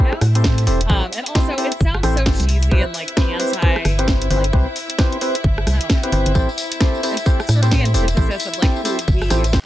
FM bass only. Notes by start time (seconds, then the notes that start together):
0.21 A2
0.67 E1
0.90 A1
1.81 G1
2.03 A1
2.26 G1
2.40 C2
2.71 C2
3.85 G1
4.30 G1
4.53 C2
5.44 G1
5.67 C2
6.12 G1
6.26 G1
6.35 A1
7.49 A2
7.94 E1
8.17 A1
9.08 G1
9.31 A1
9.53 G1